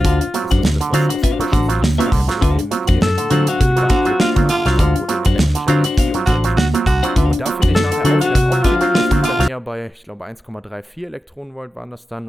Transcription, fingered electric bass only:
X:1
M:4/4
L:1/16
Q:"Swing 16ths" 1/4=101
K:Dmix
V:1 name="Fingered electric bass" clef=bass
D,, z2 F,, D,, z D, z3 A,,,2 D,, z C,, z | D,, z2 ^E,, F,, z D, z C,2 z3 D, z C,, | D,, z2 F,, D,, z D, z3 A,,,2 D,, z C,, z | D,, z2 ^E,, F,, z D, z C,2 z3 D, z C,, |]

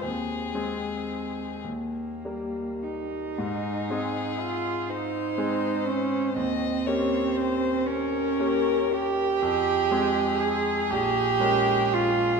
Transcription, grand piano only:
X:1
M:6/8
L:1/8
Q:3/8=39
K:Ab
V:1 name="Grand piano"
E,, [A,CA]2 E,, [G,B,B]2 | A,, [A,CA]3 [A,CA]2 | E,, [B,DG]3 [B,DG]2 | F,, [A,CA]2 B,,, [A,DB]2 |]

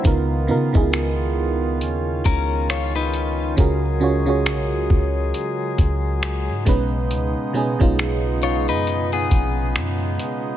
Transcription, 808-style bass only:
X:1
M:4/4
L:1/16
Q:"Swing 16ths" 1/4=68
K:Blyd
V:1 name="808-style bass" clef=bass
C,,2 C, C,,4- C,, D,,2 C,,6 | C,,4 B,,, C,, C,,2 z2 C,,3 G,, B,,,2 | C,, z2 B,,,4 F,,3 A,,,2 F,,2 z2 |]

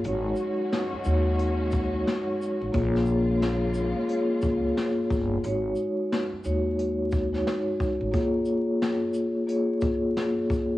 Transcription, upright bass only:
X:1
M:4/4
L:1/16
Q:"Swing 16ths" 1/4=89
K:Bbm
V:1 name="Upright bass" clef=bass
A,,,2 z4 E,,6 z3 =A,,, | B,,,6- B,,, z3 D,,2 z2 =G,,,2 | A,,,2 z4 E,,6 z3 =A,,, | z16 |]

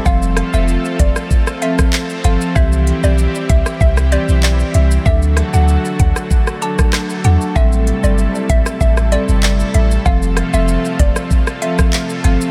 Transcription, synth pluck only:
X:1
M:4/4
L:1/16
Q:1/4=96
K:Flyd
V:1 name="Synth pluck"
f2 z e2 z d2 z2 e z3 f z | e z2 d z2 e z e z d z d z e z | e2 z ^f2 z f2 z2 a z3 f z | e z2 d z2 e z e z d z d z e z |
f2 z e2 z d2 z2 e z3 f z |]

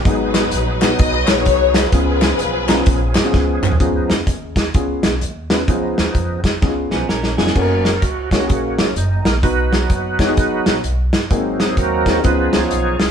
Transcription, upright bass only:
X:1
M:4/4
L:1/8
Q:"Swing" 1/4=128
K:C#mix
V:1 name="Upright bass" clef=bass
G,,,2 A,,,2 B,,, A,,, ^B,,,2 | C,,2 B,,,2 A,,, G,,, C,, A,,, | C,, E,, D,,2 C,, B,,, D,,2 | C,, D,, E,,2 C,, B,,, A,,, E,,, |
F,,,2 C,,2 A,,, G,,, F,,, A,,, | B,,,2 F,,,2 G,,, A,,, B,,, z | G,,,2 D,,2 C,, C,, B,,, ^B,,, |]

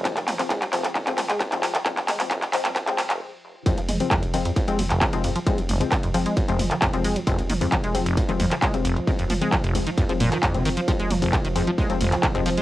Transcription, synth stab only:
X:1
M:4/4
L:1/16
Q:1/4=133
K:Fm
V:1 name="Synth stab" clef=bass
[F,A,C] z2 [F,A,C]2 z [F,A,C]2 z [F,A,C] z3 [F,A,C]2 z | [F,A,C] z2 [F,A,C]2 z [F,A,C]2 z [F,A,C] z6 | [F,A,C] z2 [F,A,C]2 z [F,A,C]2 z [F,A,C] z3 [F,A,C]2 z | [F,A,C] z2 [F,A,C]2 z [F,A,C]2 z [F,A,C] z3 [F,A,C]2 z |
[F,A,C] z2 [F,A,C]2 z [F,A,C]2 z [F,A,C] z3 [F,A,C]2 z | [F,A,C] z2 [F,A,C]2 z [F,A,C]2 z [F,A,C] z3 [F,A,C]2 z | [F,A,C] z2 [F,A,C]2 z [F,A,C]2 z [F,A,C] z3 [F,A,C]2 z |]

